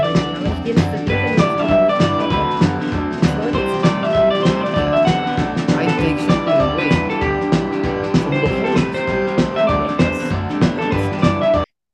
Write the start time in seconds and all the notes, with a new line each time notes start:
0.03 C4 D4 A4 D5, snare
0.09 snare
0.14 C2 D3 F#3 C4 D4 A4, snare, hi-hat pedal
0.34 C4 D4 A4, muted upright bass stroke, snare
0.40 snare
0.45 E2 F#3 C4 D4 A4, kick, snare
0.64 C4 D4 A4, muted upright bass stroke, snare
0.71 snare
0.76 F#2 D3 F#3 C4 D4 A4, snare, hi-hat pedal
0.95 C4 D4 A4, muted upright bass stroke, snare
1.06 G2 D3 G3 B3 D4 G4 B4, kick, snare
1.26 G3 B3 D4 G4, snare
1.32 snare
1.37 G2 A2 D3 E3 G3 B3 D4 G4 D5, snare, hi-hat pedal
1.57 G2 E3 G3 B3 D4 G4 E5, muted upright bass stroke, snare
1.63 snare
1.68 G2 B2 D3 G3 B3 D4 G4 E5, kick, snare
1.88 G3 B3 D4 G4 D5, muted upright bass stroke, snare
1.94 snare
1.99 G2 D3 E3 G3 B3 D4 G4 D5, snare, hi-hat pedal
2.18 G2 E3 G3 B3 D4 G4 B4, snare
2.30 D2 D3 F#3 A3 C4 D4 A4 B4, kick, snare
2.50 C4 D4 A4, snare
2.56 snare
2.61 F#2 D3 F#3 B3 C4 D4 A4, snare, hi-hat pedal
2.80 D3 B3 C4 D4 A4, snare
2.87 snare
2.92 E2 D3 F#3 A3 C4 D4 A4, kick, snare
3.11 C4 D4 A4, snare
3.17 snare
3.22 D2 D3 F#3 B3 C4 D4 A4, snare, hi-hat pedal
3.41 D3 B3 C4 D4 A4, snare
3.47 snare
3.53 C2 C3 G3 C4 E4 G4 C5, kick, snare
3.73 C4 E4 G4, muted upright bass stroke, snare
3.78 snare
3.83 A1 C3 G3 A3 C4 E4 G4 D5, snare, hi-hat pedal
4.03 C3 A3 C4 E4 G4 E5, muted upright bass stroke, snare
4.09 E5, snare
4.15 B1 C3 G3 C4 E4 G4, kick, snare
4.31 G4 D5, snare
4.35 C4 E4
4.39 C5, snare
4.44 C2 C3 G3 A3 C4 E4 G4, snare, hi-hat pedal
4.61 G4 D5, muted upright bass stroke
4.65 C3 A3 C4 E4, snare
4.70 D5, snare
4.76 D2 D3 F#3 A3 C4 D4 A4, kick, snare
4.93 D4 A4 E5, muted upright bass stroke, snare
4.97 C4
5.02 F#5, snare
5.06 C2 D3 F#3 B3 C4 D4 A4, snare, hi-hat pedal
5.26 D3 B3 C4 D4 A4, muted upright bass stroke, snare
5.32 snare
5.37 B1 D3 F#3 A3 C4 D4 A4, kick, snare
5.55 C4 D4 A4, muted upright bass stroke, snare
5.68 A1 D3 F#3 B3 C4 D4 A4, snare, hi-hat pedal
5.86 D3 B3 C4 D4 A4, muted upright bass stroke, snare
5.98 D2 G2 D3 G3 B3 D4 G4 B4, kick, snare
6.17 G2 D3 G3 B3 D4 G4, snare
6.24 G3, snare
6.29 C2 G2 E3 B3 D4 G4 D5, kick, snare, hi-hat pedal
6.47 G2 E3 G3 B3 D4 G4 E5, muted upright bass stroke, snare
6.54 snare
6.59 D2 G2 D3 G3 B3 D4 G4 D5, kick, snare
6.78 G2 D3 G3 B3 D4 G4 B4, snare
6.90 E2 G2 E3 G3 B3 D4 G4, kick, snare, hi-hat pedal
7.09 G2 E3 G3 B3 D4 G4 A4, muted upright bass stroke, snare
7.21 D2 G2 D3 G3 B3 D4 G4, kick, snare
7.40 G2 D3 G3 B3 D4 G4, snare
7.52 B1 G2 E3 G3 B3 D4 G4, kick, snare, hi-hat pedal
7.71 G2 E3 G3 B3 D4 G4, muted upright bass stroke, snare
7.83 A1 G2 D3 G3 B3 D4 G4, kick, snare
8.03 G2 D3 G3 B3 D4 G4, muted upright bass stroke, snare
8.14 B1 G2 E3 G3 B3 D4 G4, kick, snare, hi-hat pedal
8.32 G2 E3 D4 G4 C5, muted upright bass stroke, snare
8.36 G3 B3
8.45 C2 C3 G3 C4 E4 G4, kick, snare
8.55 snare
8.64 C3 G3 C4 E4 G4 A4, muted upright bass stroke, snare
8.71 snare
8.75 A1 C3 G3 A3 C4 E4 G4 B4, kick, snare, hi-hat pedal
8.94 C3 A3 C4 E4 G4 C5, muted upright bass stroke, snare
9.07 B1 C3 G3 C4 E4 G4, kick, snare
9.27 C3 G3 C4 E4 G4, muted upright bass stroke, snare
9.38 C2 C3 G3 A3 C4 E4 G4, kick, snare, hi-hat pedal
9.56 C3 A3 C4 E4 G4 E5, muted upright bass stroke, snare
9.67 D2 D3 F#3 A3 C4 D4 A4 D5, kick, snare
9.87 D3 A3 C4 D4 A4, snare
9.99 E2 D3 F#3 B3 C4 D4 A4 C5, kick, snare, hi-hat pedal
10.18 D3 B3 C4 D4 A4, snare
10.25 snare
10.30 F#2 D3 F#3 A3 C4 D4 A4, kick, snare
10.49 D3 A3 C4 D4 A4, snare
10.61 A2 D3 F#3 B3 C4 D4 A4, kick, snare, hi-hat pedal
10.79 D3 B3 C4 D4 A4, snare
10.91 G2 D3 G3 B3 D4 G4 B4, kick, snare
11.02 snare
11.10 G2 D3 G3 B3 D4 G4, snare
11.17 snare
11.22 F#2 G2 E3 G3 B3 D4 G4 D5, kick, snare, hi-hat pedal
11.41 G2 E3 G3 B3 D4 G4 E5, snare
11.53 E2 G2 D3 G3 B3 D4 G4 D5, kick, snare